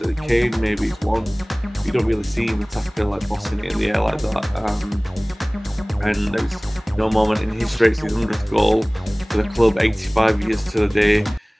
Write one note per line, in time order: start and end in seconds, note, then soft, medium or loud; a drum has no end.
0.03 0.08 G#2 medium
0.03 kick loud
0.03 closed hi-hat medium
0.03 ride medium
0.17 0.30 D#3 loud
0.17 closed hi-hat soft
0.28 0.44 G#1 loud
0.28 0.36 G#2 medium
0.28 open hi-hat loud
0.28 ride medium
0.42 0.45 F#3 medium
0.42 closed hi-hat medium
0.42 low conga medium
0.53 0.68 G#2 medium
0.53 kick loud
0.53 snare loud
0.53 clap loud
0.53 closed hi-hat medium
0.53 ride medium
0.66 0.72 F#2 loud
0.66 closed hi-hat soft
0.66 ride soft
0.77 0.93 G#1 medium
0.77 0.85 G#2 medium
0.77 open hi-hat loud
0.77 ride medium
0.89 0.94 F#3 medium
0.89 closed hi-hat soft
0.89 ride soft
1.01 1.06 F#2 medium
1.01 kick loud
1.01 closed hi-hat medium
1.01 ride medium
1.15 1.28 F#2 medium
1.15 snare soft
1.15 clap soft
1.26 1.42 G#1 medium
1.26 1.33 G#2 medium
1.26 open hi-hat loud
1.26 ride medium
1.26 low conga medium
1.39 1.43 F#3 medium
1.39 snare soft
1.39 closed hi-hat soft
1.50 1.55 C#3 medium
1.50 kick loud
1.50 snare loud
1.50 clap loud
1.50 closed hi-hat medium
1.50 ride medium
1.64 1.67 G#3 medium
1.64 low conga medium
1.75 1.91 G#1 loud
1.75 1.82 G#2 medium
1.75 open hi-hat loud
1.75 ride medium
1.88 1.92 F#3 medium
1.88 closed hi-hat soft
1.88 low conga medium
1.99 2.14 G#2 loud
1.99 kick loud
1.99 closed hi-hat medium
1.99 ride medium
2.12 2.25 F#2 medium
2.12 closed hi-hat soft
2.24 2.39 G#1 loud
2.24 2.31 G#2 medium
2.24 snare soft
2.24 open hi-hat loud
2.24 ride medium
2.37 2.43 G#2 medium
2.37 closed hi-hat soft
2.37 low conga medium
2.47 2.55 B2 loud
2.47 kick loud
2.47 snare loud
2.47 clap loud
2.47 closed hi-hat medium
2.47 ride medium
2.61 2.65 G#3 medium
2.61 snare soft
2.61 closed hi-hat soft
2.72 2.88 G#1 loud
2.72 2.80 G#2 medium
2.72 open hi-hat loud
2.72 ride medium
2.86 2.89 F#3 medium
2.86 closed hi-hat soft
2.97 3.11 G#2 loud
2.97 kick loud
2.97 closed hi-hat medium
2.97 ride medium
3.10 3.19 F#2 medium
3.10 snare soft
3.21 3.37 G#1 medium
3.21 3.26 G#2 loud
3.21 snare soft
3.21 open hi-hat loud
3.21 ride medium
3.21 low conga loud
3.34 3.47 G#2 medium
3.34 closed hi-hat soft
3.46 3.50 A2 medium
3.46 kick loud
3.46 snare loud
3.46 clap loud
3.46 closed hi-hat medium
3.58 3.62 G#3 medium
3.58 snare soft
3.70 3.86 G#1 loud
3.70 3.77 G#3 loud
3.70 open hi-hat loud
3.70 ride medium
3.83 3.87 B2 medium
3.83 snare soft
3.83 closed hi-hat soft
3.94 3.99 G#2 medium
3.94 kick loud
3.94 cross-stick medium
3.94 closed hi-hat medium
3.94 ride medium
4.07 4.20 D#3 loud
4.07 closed hi-hat soft
4.19 4.35 G#1 loud
4.19 4.26 G#2 medium
4.19 open hi-hat loud
4.19 ride medium
4.32 4.36 F#3 medium
4.32 cross-stick soft
4.32 closed hi-hat medium
4.32 low conga medium
4.43 4.58 G#2 medium
4.43 kick loud
4.43 snare loud
4.43 clap loud
4.43 closed hi-hat medium
4.43 ride medium
4.56 4.63 F#2 loud
4.56 closed hi-hat soft
4.56 ride soft
4.68 4.83 G#1 medium
4.68 4.75 G#2 medium
4.68 cross-stick medium
4.68 open hi-hat loud
4.68 ride medium
4.80 4.84 F#3 medium
4.80 closed hi-hat soft
4.80 ride soft
4.92 4.96 F#2 medium
4.92 kick loud
4.92 closed hi-hat medium
4.92 ride medium
5.05 5.18 F#2 medium
5.05 cross-stick soft
5.05 snare soft
5.05 clap soft
5.16 5.32 G#1 medium
5.16 5.24 G#2 medium
5.16 open hi-hat loud
5.16 ride medium
5.16 low conga medium
5.29 5.33 F#3 medium
5.29 snare soft
5.29 closed hi-hat soft
5.41 5.45 C#3 medium
5.41 kick loud
5.41 cross-stick medium
5.41 snare loud
5.41 clap loud
5.41 closed hi-hat medium
5.54 5.58 G#3 medium
5.54 low conga medium
5.64 5.81 G#1 loud
5.64 5.72 G#2 medium
5.64 open hi-hat loud
5.64 ride medium
5.78 5.82 F#3 medium
5.78 closed hi-hat medium
5.78 low conga loud
5.90 6.04 G#2 loud
5.90 kick loud
5.90 cross-stick medium
5.90 closed hi-hat medium
5.90 ride medium
6.03 6.15 F#2 medium
6.03 closed hi-hat soft
6.14 6.30 G#1 loud
6.14 6.21 G#2 medium
6.14 snare soft
6.14 open hi-hat loud
6.14 ride medium
6.27 6.33 G#2 medium
6.27 cross-stick soft
6.27 closed hi-hat soft
6.27 low conga loud
6.38 6.46 B2 loud
6.38 kick loud
6.38 snare loud
6.38 clap loud
6.38 closed hi-hat medium
6.38 ride medium
6.51 6.58 F#3 loud
6.51 snare soft
6.51 closed hi-hat soft
6.62 6.78 G#1 medium
6.62 6.70 G#2 medium
6.62 open hi-hat loud
6.62 ride medium
6.76 6.80 F#3 medium
6.76 closed hi-hat medium
6.87 7.02 G#2 loud
6.87 kick loud
6.87 closed hi-hat medium
6.87 ride medium
7.00 7.10 F#2 medium
7.00 cross-stick soft
7.00 snare soft
7.11 7.27 G#1 medium
7.11 7.16 G#2 loud
7.11 snare medium
7.11 open hi-hat loud
7.11 ride medium
7.11 low conga medium
7.25 7.37 G#2 medium
7.25 closed hi-hat medium
7.35 7.40 A2 medium
7.35 kick loud
7.35 cross-stick medium
7.35 snare loud
7.35 clap loud
7.35 closed hi-hat medium
7.35 ride medium
7.49 7.53 G#3 medium
7.49 snare soft
7.60 7.76 G#1 loud
7.60 7.67 G#3 loud
7.60 open hi-hat loud
7.60 ride medium
7.73 7.77 B2 medium
7.73 snare soft
7.73 closed hi-hat medium
7.84 7.89 G#2 medium
7.84 kick loud
7.84 cross-stick medium
7.84 closed hi-hat medium
7.84 ride medium
7.98 8.11 D#3 loud
7.98 closed hi-hat soft
8.09 8.25 G#1 loud
8.09 8.16 G#2 medium
8.09 open hi-hat loud
8.09 ride medium
8.22 8.26 F#3 medium
8.22 cross-stick soft
8.22 closed hi-hat medium
8.22 low conga medium
8.33 8.48 G#2 medium
8.33 kick loud
8.33 snare loud
8.33 clap loud
8.33 closed hi-hat medium
8.46 8.53 F#2 loud
8.46 closed hi-hat soft
8.46 ride soft
8.58 8.74 G#1 medium
8.58 8.65 G#2 medium
8.58 cross-stick medium
8.58 open hi-hat loud
8.58 ride medium
8.71 8.75 F#3 medium
8.71 closed hi-hat medium
8.71 ride soft
8.82 8.87 F#2 medium
8.82 kick loud
8.82 closed hi-hat medium
8.82 ride medium
8.95 9.08 F#2 medium
8.95 cross-stick soft
8.95 snare soft
8.95 clap soft
9.06 9.22 G#1 medium
9.06 9.14 G#2 medium
9.06 open hi-hat loud
9.06 ride medium
9.06 low conga medium
9.20 9.23 F#3 medium
9.20 snare soft
9.20 closed hi-hat medium
9.30 9.35 C#3 medium
9.30 kick loud
9.30 cross-stick medium
9.30 snare loud
9.30 clap loud
9.30 closed hi-hat medium
9.30 ride medium
9.44 9.48 G#3 medium
9.44 low conga medium
9.55 9.71 G#1 loud
9.55 9.63 G#2 medium
9.55 open hi-hat loud
9.55 ride medium
9.68 9.72 F#3 medium
9.68 closed hi-hat medium
9.68 low conga medium
9.79 9.94 G#2 loud
9.79 kick loud
9.79 cross-stick medium
9.79 closed hi-hat medium
9.79 ride medium
9.93 10.06 F#2 medium
9.93 open hi-hat medium
10.04 10.20 G#1 loud
10.04 10.11 G#2 medium
10.04 snare soft
10.04 open hi-hat loud
10.04 ride medium
10.17 10.23 G#2 medium
10.17 cross-stick soft
10.17 closed hi-hat medium
10.17 low conga medium
10.28 10.36 B2 loud
10.28 kick loud
10.28 snare loud
10.28 clap loud
10.28 closed hi-hat medium
10.28 ride medium
10.42 10.48 F#3 loud
10.42 snare soft
10.42 closed hi-hat soft
10.52 10.69 G#1 loud
10.52 10.60 G#2 medium
10.52 cross-stick medium
10.52 open hi-hat loud
10.52 ride medium
10.66 10.70 F#3 medium
10.66 closed hi-hat medium
10.77 10.92 G#2 loud
10.77 kick loud
10.77 snare loud
10.77 closed hi-hat medium
10.77 ride medium
10.90 11.03 F#2 medium
10.90 cross-stick soft
10.90 snare loud
10.90 closed hi-hat soft
10.90 ride medium
11.02 11.17 G#1 medium
11.02 11.09 G#3 loud
11.02 snare loud
11.02 open hi-hat loud
11.02 ride medium
11.02 low conga medium
11.15 11.28 G#2 loud
11.15 snare loud
11.15 closed hi-hat medium
11.15 ride medium
11.26 11.33 C#3 loud
11.26 kick loud
11.26 snare medium
11.26 snare loud
11.26 clap loud
11.26 closed hi-hat medium